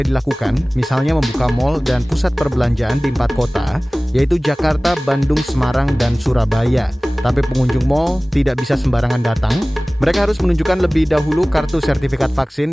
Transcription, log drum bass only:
X:1
M:4/4
L:1/16
Q:"Swing 16ths" 1/4=116
K:F#mix
V:1 name="Log drum bass" clef=bass
z3 G,,,3 z4 G,,,2 z G,,, A,,,2 | A,,,3 C,,3 A,,,2 G,,, F,,,2 A,,,3 B,,,2 | z3 B,,,3 z4 B,,,2 z B,,, C,,2 | G,,,3 C,,3 B,,,2 G,,, F,,,2 B,,,3 G,,,2 |
z3 G,,,3 z4 G,,,2 z G,,, A,,,2 | A,,,3 C,,3 A,,,2 G,,, F,,,2 A,,,3 B,,,2 |]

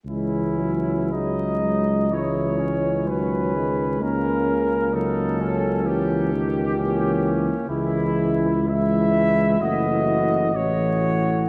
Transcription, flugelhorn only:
X:1
M:4/4
L:1/8
Q:1/4=64
K:C#m
V:1 name="Flugelhorn"
C2 D2 E C3 | C2 D C2 z C2 | E2 E2 F2 F2 |]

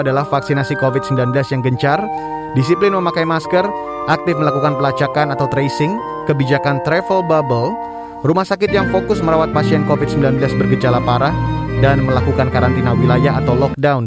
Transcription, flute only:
X:1
M:4/4
L:1/16
Q:1/4=141
K:Eb
V:1 name="Flute"
e'3 f' g'4 e'6 b2 | [K:Bb] g4 b4 d'4 c'4 | b4 d'4 e'4 c'4 | f2 a2 b4 c'2 b2 a4 |
b12 z4 | z16 | z16 | z16 |]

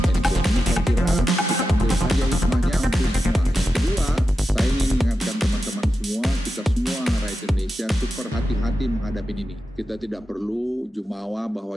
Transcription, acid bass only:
X:1
M:4/4
L:1/16
Q:1/4=145
K:Fm
V:1 name="Acid bass" clef=bass
F, F, C F, F, C F, F, C F,2 F F, F F, C | F, F, C F, F, C F, F, C F, F, C F, F, C F, | z16 | z16 |
z16 | z16 | z16 |]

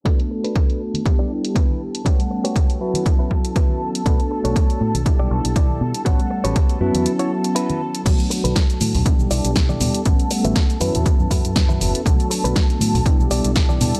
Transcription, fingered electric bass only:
X:1
M:4/4
L:1/16
Q:"Swing 16ths" 1/4=120
K:Bm
V:1 name="Fingered electric bass" clef=bass
z16 | z16 | B,,, z2 B,,, z2 A,, B,,,2 B,,, B,,, B,,,3 B,, z | A,,, z2 A,,, z2 F,, E,, z8 |
B,,, z2 B,,, z2 A,, B,,,2 B,,, B,,, B,,,3 B,, z | A,,, z2 A,,, z2 F,, E,,2 F,, F,, F,,3 F,,, z | B,,, z2 B,,, z2 A,, B,,,2 B,,, B,,, B,,,3 B,, z |]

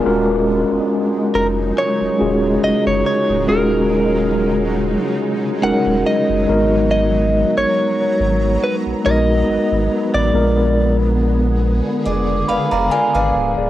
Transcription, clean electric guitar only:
X:1
M:4/4
L:1/16
Q:"Swing 16ths" 1/4=70
K:Ebm
V:1 name="Clean electric guitar"
z6 B2 d4 e d d2 | B8- B2 g2 e4 | e3 d4- d c2 e4- e =d- | =d3 z12 z |]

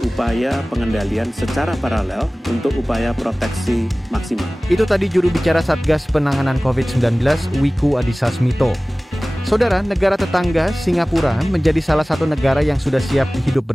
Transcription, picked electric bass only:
X:1
M:4/4
L:1/16
Q:"Swing 16ths" 1/4=124
K:F#m
V:1 name="Picked electric bass" clef=bass
F,,, z3 F,, z F,,,3 F,,, z F,,,2 F,, C,, F,, | F,,, z3 F,, z F,,,3 F,,, z F,,,2 F,, C,, F,, | F,,, z3 F,, z F,,,3 F,,, z F,,,2 F,, C,, F,, | F,,, z3 F,, z F,,,3 F,,, z F,,,2 F,, C,, F,, |
F,,, z3 F,, z F,,,3 F,,, z F,,,2 F,, C,, F,, | F,,, z3 F,, z F,,,3 F,,, z F,,,2 F,, C,, F,, | F,,, z3 F,, z F,,,3 F,,, z F,,,2 F,, C,, F,, |]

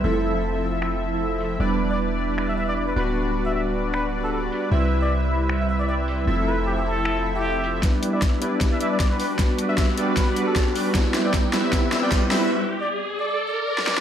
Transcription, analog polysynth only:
X:1
M:4/4
L:1/16
Q:"Swing 16ths" 1/4=154
K:G
V:1 name="Analog polysynth"
[=F,CEAe]16 | [G,DEBd]12- [G,DEBd]2 [G,DFBd]2- | [G,DFBd]16 | [G,CEBe]16 |
[=F,CEAe]16 | [G,Dd]3 [G,DEBe]3 [G,DEBd]3 [G,DEBd]3 [G,D]4 | [G,DBd]3 [G,DFBe]3 [G,DFBd]3 [G,DFBd]3 [G,DFd]4 | [G,CEe]3 [G,CEBg]3 [G,CEBe]2 [G,CEBe]3 [G,CEBg]3 [G,CEBe]2 |
z16 |]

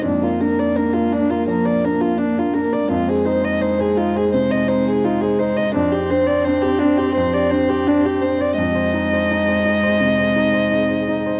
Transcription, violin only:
X:1
M:4/4
L:1/16
Q:1/4=84
K:Fdor
V:1 name="Violin"
D F B d B F D F B d B F D F B d | F A c e c A F A c e c A F A c e | D G c d c G D G c d c G D G c d | e16 |]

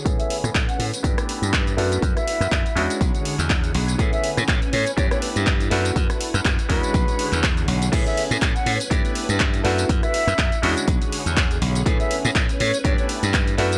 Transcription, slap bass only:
X:1
M:4/4
L:1/16
Q:"Swing 16ths" 1/4=122
K:A
V:1 name="Slap bass" clef=bass
A,, z2 A,, A,, z A,, z =G,, z2 G,,3 F,,2 | F,, z2 F,, F,, z E,, z B,,, z2 E,,3 B,,,2 | A,, z2 A,, A,, z A,, z =G,, z2 G,,3 F,,2 | F,, z2 F,, F,, z E,, z B,,, z2 E,,3 B,,,2 |
A,, z2 A,, A,, z A,, z =G,, z2 G,,3 F,,2 | F,, z2 F,, F,, z E,, z B,,, z2 E,,3 B,,,2 | A,, z2 A,, A,, z A,, z =G,, z2 G,,3 F,,2 |]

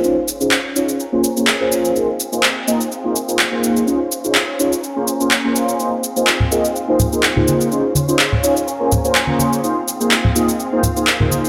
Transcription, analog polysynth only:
X:1
M:4/4
L:1/16
Q:"Swing 16ths" 1/4=125
K:Ab
V:1 name="Analog polysynth"
[DEFAc] z2 [DEFAc] z2 [DEFAd] z2 [B,DFAc] z [B,DFAc] z [B,DFAc]3 | [B,EFAc] z2 [B,EFAc] z2 [B,EFAe] z2 [B,EFAc] z [B,EFAc] z [B,EFAc]3 | [DEFAc] z2 [DEFAc] z2 [DEFAd] z2 [B,DFAc] z [B,DFAc] z [B,DFAc]3 | [B,EFAc] z2 [B,EFAc] z2 [B,EFAe] z2 [B,EFAc] z [B,EFAc] z [B,EFAc]3 |
[DEFAc] z2 [DEFAc] z2 [DEFAd] z2 [B,DFAc] z [B,DFAc] z [B,DFAc]3 | [B,EFAc] z2 [B,EFAc] z2 [B,EFAe] z2 [B,EFAc] z [B,EFAc] z [B,EFAc]3 |]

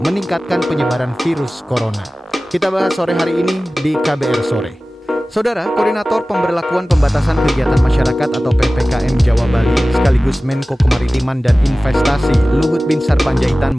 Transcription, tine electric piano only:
X:1
M:4/4
L:1/16
Q:"Swing 16ths" 1/4=105
K:G#m
V:1 name="Tine electric piano"
[B,DFA]3 [B,DFA]2 [B,DFA] z8 z2 | z3 [B,DFA] z [B,DFA]3 z3 [B,DFA] z [B,DFA]3 | z3 [B,DFA] z3 [B,DFA] [B,DFA] z [B,DFA] z [B,DFA] z [B,DFA] z | z3 [B,DFA] z [B,DFA]8- [B,DFA]3- |
[B,DFA]3 [B,DFA]2 [B,DFA] z8 z2 | z3 [B,DFA] z [B,DFA]8- [B,DFA]3 |]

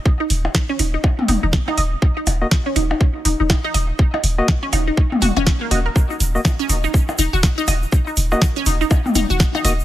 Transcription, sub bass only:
X:1
M:4/4
L:1/16
Q:"Swing 16ths" 1/4=122
K:Ebm
V:1 name="Sub bass" clef=bass
z2 E,,, z3 E,,, z3 E,,, E,,, z2 E,,, z | z2 E,,, z3 E,,, z3 E,,, E,,, z2 E,,, z | z2 E,,, z3 E,,, z3 E,,, E,,, z2 E,,, z | z2 E,,, z3 E,,, z3 E,,, E,,, z2 E,,, z |
z2 E,,, z3 E,,, z3 E,,, E,,, z2 E,,, z |]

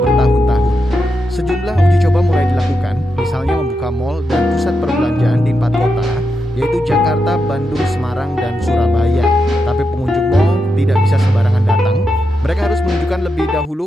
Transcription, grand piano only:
X:1
M:4/4
L:1/8
Q:"Swing" 1/4=70
K:D#m
V:1 name="Grand piano"
[F,B,CDA]4- [F,B,CDA] [B,CF]3 | z2 [=G,B,CDA]2 [B,C=G]4 | [F,A,B,DG]4 [G,B,C]4 | [=F,=A,B,=D=G]8 |]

